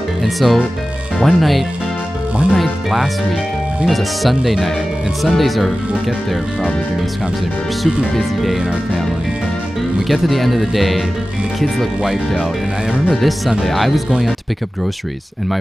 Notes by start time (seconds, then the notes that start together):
0.07 F2 A4 C5, cowbell, high conga, long guiro
0.26 A#4 D5
0.42 C4 F4 A4, cowbell, high conga, short guiro
0.59 short guiro
0.77 C2 C5 D#5, cowbell, long guiro
0.95 A#4 D5
1.11 F2 C4 F4 A4 C5 D#5, cowbell, high conga, low timbale, short guiro
1.29 short guiro
1.45 F2 C5 F5, cowbell, high conga, long guiro
1.64 A4 C5
1.80 C4 F4 A4 C5 F5, cowbell, high conga, short guiro
1.98 short guiro
2.14 C2 A4, cowbell, long guiro
2.32 F4
2.49 F2 C4 F4 A4 C5, cowbell, high conga, low conga, short guiro
2.67 short guiro
2.84 G2 A#4 D5, cowbell, high conga, long guiro
3.02 A#4 D5
3.17 D4 G4 A#4, cowbell, high conga, short guiro
3.36 D#5 G5, short guiro
3.53 D2, cowbell, high conga, long guiro
3.87 G2 D4 G4 A#4 D5 F5, cowbell, high conga, low timbale, short guiro
4.05 A#4 D#5, short guiro
4.22 D#2, cowbell, high conga, long guiro
4.57 D#4 G4 A#4 D#5, cowbell, high conga, short guiro
4.74 A4 D5, short guiro
4.91 D2, cowbell, long guiro
5.09 F#4
5.17 A4
5.25 D2 D3 G3 D4 F#4 A4, cowbell, high conga, low conga, short guiro
5.43 G3 A#3, short guiro
5.60 G1 G3 A#3, cowbell, high conga, long guiro
5.79 A3 C4
5.94 D4 G4 A#4, cowbell, high conga, short guiro
6.11 A3 C4 D4 G4 A#4, high conga, short guiro
6.29 G1 A#3 D4, cowbell, high conga, long guiro
6.47 A#3 D4
6.64 D2 D4 G4 A#4, cowbell, high conga, short guiro
6.82 short guiro
6.98 G1 G3 C4, cowbell, high conga, long guiro
7.33 D4 G4 A#4, cowbell, high conga, short guiro
7.50 D4 G4 A#4, low conga, short guiro
7.68 G1 G3 A#3, cowbell, high conga, long guiro
7.86 G3 A#3
8.02 D2 D3 G3 D4 G4 C5, cowbell, high conga, low conga, low timbale, short guiro
8.19 G3 A#3, short guiro
8.37 A#1 F3 A#3, cowbell, high conga, long guiro
8.54 A3 C4
8.72 D4 F4 A#4, cowbell, high conga, short guiro
8.89 D4 F4 A#4, high conga, short guiro
9.07 A#1 A#3 D4, cowbell, long guiro
9.24 A#3 D4, high conga
9.41 F2 D4 F4 A#4, cowbell, high conga, low timbale, short guiro
9.59 short guiro
9.76 A#1 F3 C4, cowbell, high conga, long guiro
10.10 D4 F4 A#4, cowbell, high conga, short guiro
10.28 D4 F4 C5, short guiro
10.46 A#1 F3 A#3, cowbell, high conga, long guiro
10.64 G3 A#3
10.80 F2 D3 G3 D4 F4 A#4, cowbell, high conga, low conga, low timbale, short guiro
10.98 G3 A#3, short guiro
11.15 G1 G3 A#3, cowbell, high conga, long guiro
11.33 A3 C4
11.49 D4 G4 A#4, cowbell, high conga, short guiro
11.67 A#3 D4 G4 A#4, high conga, short guiro
11.84 G1, cowbell, high conga, long guiro
12.03 A#3 D4
12.19 D2 D4 G4 A#4, cowbell, high conga, short guiro
12.37 short guiro
12.54 G1 G3 C4, cowbell, high conga, long guiro
12.88 D4 G4 A#4, cowbell, high conga, short guiro
13.06 D4 G4 A#4, high conga, low conga, short guiro
13.23 G1 G3 A#3, cowbell, high conga, long guiro
13.40 G3 A#3
13.57 D2 D3 G3 D4 G4 A4, cowbell, high conga, low conga, low timbale, short guiro
13.75 F3 A#3, short guiro
13.93 A#1, cowbell, high conga, long guiro
14.10 G3 A#3
14.27 F3 C4 D4 F4 A#4, cowbell, high conga, short guiro